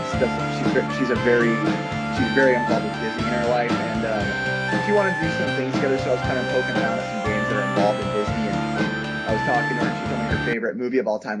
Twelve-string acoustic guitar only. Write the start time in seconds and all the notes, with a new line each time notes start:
Already playing: D4 G4 C5
0.12 D3 F3 A3 D4 E4 A4
0.38 A3 D4 E4 A4
0.62 D3 F3 A3 D4 E4 A4
0.89 A3 D4 E4 A4
1.13 A3 D4 E4 A4
1.65 D3 F3 A3 D4 E4 A4
1.88 A3 D4 E4 A4
2.15 D3 F3 A3 D4 E4 A4
2.41 A3 D4 E4 A4
2.67 D3 F3 A3 D4 E4 A4
2.92 A3 D4 E4 A4
3.17 A3 D4 A4
3.68 D3 F3 A3 D4 E4 A4
3.94 A3 D4 E4 A4
4.19 C4 D4 G4 C5
4.45 D4 G4 C5
4.71 C4 D4 G4 C5
4.95 D4 G4 C5
5.21 C4 D4 G4 C5
5.72 C4 D4 G4 C5
5.96 D4 G4 C5
6.22 C4 D4 G4 C5
6.47 D4 G4 C5
6.72 C4 D4 G4 C5
6.99 D4 G4 C5
7.24 C4 D4 G4 C5
7.75 C4 D4 G4 C5
8.01 D4 G4 C5
8.25 D3 F3 A3 D4 E4 A4
8.50 A3 D4 E4 A4
8.75 D3 F3 A3 D4 E4 A4
9.02 A3 D4 E4 A4
9.28 A3 D4 E4 A4
9.78 D3 F3 A3 D4 E4 A4
10.03 A3 D4 E4 A4
10.28 D3 F3 A3 D4 E4 A4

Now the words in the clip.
Does she's she's a very she's very involved with Disney in her life, and um, she wanted to do some things together. So I was kind of poking around at some games that are involved in Disney, and I was talking to her, and she told me her favorite movie of all time